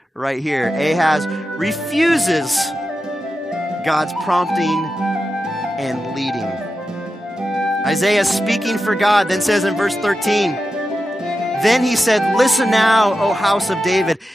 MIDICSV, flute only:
0, 0, Header, 1, 2, 480
1, 0, Start_track
1, 0, Tempo, 320171
1, 962, Time_signature, 6, 3, 24, 8
1, 21176, End_track
2, 0, Start_track
2, 0, Title_t, "Flute"
2, 0, Program_c, 0, 73
2, 718, Note_on_c, 0, 79, 72
2, 950, Note_on_c, 0, 76, 99
2, 973, Note_off_c, 0, 79, 0
2, 1213, Note_off_c, 0, 76, 0
2, 1226, Note_on_c, 0, 74, 69
2, 1439, Note_off_c, 0, 74, 0
2, 1451, Note_on_c, 0, 71, 60
2, 1667, Note_off_c, 0, 71, 0
2, 1677, Note_on_c, 0, 71, 81
2, 1946, Note_on_c, 0, 72, 64
2, 1969, Note_off_c, 0, 71, 0
2, 2176, Note_off_c, 0, 72, 0
2, 2182, Note_on_c, 0, 71, 67
2, 2385, Note_off_c, 0, 71, 0
2, 2394, Note_on_c, 0, 74, 94
2, 2638, Note_off_c, 0, 74, 0
2, 2664, Note_on_c, 0, 74, 64
2, 2903, Note_on_c, 0, 76, 73
2, 2925, Note_off_c, 0, 74, 0
2, 3115, Note_on_c, 0, 77, 85
2, 3138, Note_off_c, 0, 76, 0
2, 3613, Note_on_c, 0, 81, 72
2, 3635, Note_off_c, 0, 77, 0
2, 3821, Note_off_c, 0, 81, 0
2, 3830, Note_on_c, 0, 79, 110
2, 3920, Note_off_c, 0, 79, 0
2, 4113, Note_on_c, 0, 77, 73
2, 4331, Note_on_c, 0, 74, 71
2, 4353, Note_off_c, 0, 77, 0
2, 4561, Note_off_c, 0, 74, 0
2, 4570, Note_on_c, 0, 74, 80
2, 4808, Note_off_c, 0, 74, 0
2, 4835, Note_on_c, 0, 76, 69
2, 5043, Note_on_c, 0, 74, 82
2, 5066, Note_off_c, 0, 76, 0
2, 5267, Note_on_c, 0, 77, 110
2, 5290, Note_off_c, 0, 74, 0
2, 5535, Note_off_c, 0, 77, 0
2, 5542, Note_on_c, 0, 77, 78
2, 5776, Note_on_c, 0, 79, 82
2, 5799, Note_off_c, 0, 77, 0
2, 5971, Note_off_c, 0, 79, 0
2, 5980, Note_on_c, 0, 81, 97
2, 6234, Note_on_c, 0, 83, 89
2, 6249, Note_off_c, 0, 81, 0
2, 6301, Note_on_c, 0, 81, 97
2, 6316, Note_off_c, 0, 83, 0
2, 6489, Note_on_c, 0, 79, 89
2, 6504, Note_off_c, 0, 81, 0
2, 6556, Note_on_c, 0, 81, 97
2, 6571, Note_off_c, 0, 79, 0
2, 6726, Note_on_c, 0, 79, 107
2, 6748, Note_off_c, 0, 81, 0
2, 6981, Note_off_c, 0, 79, 0
2, 6990, Note_on_c, 0, 83, 81
2, 7204, Note_off_c, 0, 83, 0
2, 7243, Note_on_c, 0, 81, 76
2, 7448, Note_off_c, 0, 81, 0
2, 7474, Note_on_c, 0, 79, 92
2, 7724, Note_on_c, 0, 77, 83
2, 7746, Note_off_c, 0, 79, 0
2, 7948, Note_off_c, 0, 77, 0
2, 7955, Note_on_c, 0, 79, 86
2, 8194, Note_on_c, 0, 81, 119
2, 8216, Note_off_c, 0, 79, 0
2, 8456, Note_on_c, 0, 77, 83
2, 8478, Note_off_c, 0, 81, 0
2, 8672, Note_on_c, 0, 76, 77
2, 8695, Note_off_c, 0, 77, 0
2, 8899, Note_on_c, 0, 81, 90
2, 8922, Note_off_c, 0, 76, 0
2, 9412, Note_on_c, 0, 79, 75
2, 9434, Note_off_c, 0, 81, 0
2, 9633, Note_on_c, 0, 76, 89
2, 9655, Note_off_c, 0, 79, 0
2, 9906, Note_on_c, 0, 74, 75
2, 9928, Note_off_c, 0, 76, 0
2, 10119, Note_off_c, 0, 74, 0
2, 10135, Note_on_c, 0, 72, 66
2, 10335, Note_off_c, 0, 72, 0
2, 10349, Note_on_c, 0, 72, 81
2, 10580, Note_off_c, 0, 72, 0
2, 10812, Note_on_c, 0, 77, 70
2, 11031, Note_off_c, 0, 77, 0
2, 11070, Note_on_c, 0, 79, 104
2, 11844, Note_off_c, 0, 79, 0
2, 12235, Note_on_c, 0, 79, 72
2, 12465, Note_on_c, 0, 76, 96
2, 12487, Note_off_c, 0, 79, 0
2, 12731, Note_on_c, 0, 74, 79
2, 12754, Note_off_c, 0, 76, 0
2, 12966, Note_on_c, 0, 71, 76
2, 12989, Note_off_c, 0, 74, 0
2, 13200, Note_off_c, 0, 71, 0
2, 13209, Note_on_c, 0, 71, 81
2, 13474, Note_on_c, 0, 72, 72
2, 13497, Note_off_c, 0, 71, 0
2, 13694, Note_off_c, 0, 72, 0
2, 13703, Note_on_c, 0, 71, 70
2, 13916, Note_on_c, 0, 74, 96
2, 13939, Note_off_c, 0, 71, 0
2, 14172, Note_off_c, 0, 74, 0
2, 14181, Note_on_c, 0, 74, 71
2, 14422, Note_on_c, 0, 76, 85
2, 14445, Note_off_c, 0, 74, 0
2, 14615, Note_on_c, 0, 77, 100
2, 14637, Note_off_c, 0, 76, 0
2, 15116, Note_on_c, 0, 81, 84
2, 15139, Note_off_c, 0, 77, 0
2, 15350, Note_on_c, 0, 79, 109
2, 15372, Note_off_c, 0, 81, 0
2, 15616, Note_off_c, 0, 79, 0
2, 15626, Note_on_c, 0, 77, 77
2, 15849, Note_on_c, 0, 74, 78
2, 15871, Note_off_c, 0, 77, 0
2, 16068, Note_off_c, 0, 74, 0
2, 16077, Note_on_c, 0, 74, 96
2, 16321, Note_off_c, 0, 74, 0
2, 16328, Note_on_c, 0, 76, 81
2, 16580, Note_on_c, 0, 74, 72
2, 16602, Note_off_c, 0, 76, 0
2, 16790, Note_off_c, 0, 74, 0
2, 16799, Note_on_c, 0, 77, 105
2, 17041, Note_off_c, 0, 77, 0
2, 17064, Note_on_c, 0, 77, 87
2, 17296, Note_on_c, 0, 79, 85
2, 17319, Note_off_c, 0, 77, 0
2, 17511, Note_on_c, 0, 81, 92
2, 17534, Note_off_c, 0, 79, 0
2, 18219, Note_off_c, 0, 81, 0
2, 18228, Note_on_c, 0, 79, 111
2, 18496, Note_on_c, 0, 83, 94
2, 18518, Note_off_c, 0, 79, 0
2, 18717, Note_on_c, 0, 81, 92
2, 18739, Note_off_c, 0, 83, 0
2, 18919, Note_on_c, 0, 79, 89
2, 18941, Note_off_c, 0, 81, 0
2, 19176, Note_off_c, 0, 79, 0
2, 19184, Note_on_c, 0, 77, 86
2, 19439, Note_on_c, 0, 79, 90
2, 19461, Note_off_c, 0, 77, 0
2, 19673, Note_on_c, 0, 81, 120
2, 19695, Note_off_c, 0, 79, 0
2, 19934, Note_on_c, 0, 77, 95
2, 19957, Note_off_c, 0, 81, 0
2, 20165, Note_on_c, 0, 76, 81
2, 20187, Note_off_c, 0, 77, 0
2, 20405, Note_on_c, 0, 81, 93
2, 20428, Note_off_c, 0, 76, 0
2, 20860, Note_on_c, 0, 79, 81
2, 20882, Note_off_c, 0, 81, 0
2, 21092, Note_on_c, 0, 76, 118
2, 21114, Note_off_c, 0, 79, 0
2, 21176, Note_off_c, 0, 76, 0
2, 21176, End_track
0, 0, End_of_file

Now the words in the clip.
right here. Ahaz refuses God's prompting and leading. Isaiah speaking for God then says in verse 13, then he said, Listen now, O house of David.